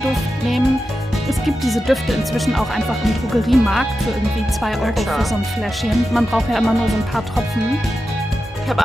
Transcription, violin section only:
Already playing: G#5
0.41 G#5
1.38 F#5
1.45 G#5
1.52 F#5
1.85 E5
2.08 D#5
2.57 F#5
3.54 G#5
4.25 G#5
5.22 F#5
5.71 E5
5.95 D#5
6.43 F#5
7.37 G#5
8.09 G#5

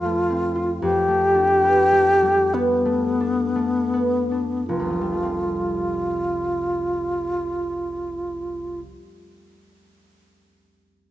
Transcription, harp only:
Already playing: F2 F3 C4 D4 F4
0.05 A3
0.30 C4
0.56 F4
0.82 F2
1.08 A3
1.35 D4
1.63 B3
1.92 A3
2.22 G3
2.54 B3
2.85 A3
3.21 D4
3.56 A3
3.94 B3
4.32 D4
4.69 F1
4.80 C2
4.91 F3
5.01 G3
5.12 A3
5.23 C4

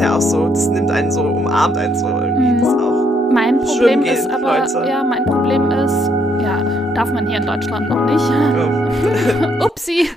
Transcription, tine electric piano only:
0.00 F#2 A3 C#4 E4
0.05 G#4
2.62 B3 D#4
2.67 F#4 G#4
5.26 F#2 A3 C#4
5.31 E4 G#4
7.90 A2 B3 C#4
7.95 E4 G#4

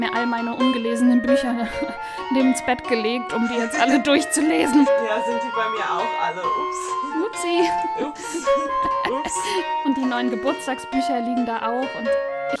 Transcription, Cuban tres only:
Already playing: F#4
0.16 A#4
0.38 A4
0.60 C5
1.28 C#4
1.73 A#4
2.18 F#4
2.40 D#4
2.84 F#4
3.29 A#4
3.74 F4
4.19 A4
4.64 A#4
4.86 C#4
5.31 A#4
5.76 F#4
5.99 D#4
6.44 F#4
6.88 A#4
7.33 F4
7.78 A4
8.24 A#4
8.46 C#4
8.91 A#4
9.35 F#4
9.58 D#4
10.03 F#4
10.47 A#4
10.92 F4
11.37 A4
11.82 A#4
12.05 C#4
12.49 A#4

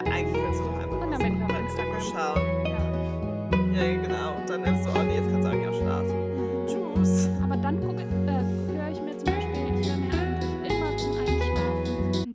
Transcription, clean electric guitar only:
0.06 G#4
0.34 B4
1.20 G#4
1.50 B4
1.79 B4
2.36 C#5
2.65 D#5
3.53 B4
3.81 F#4
4.10 F#4
4.67 G#4
4.96 G#4
5.53 A#4
9.28 G#4
9.91 F#4
10.13 F#4
10.70 G#4
11.28 G#4
11.41 B4

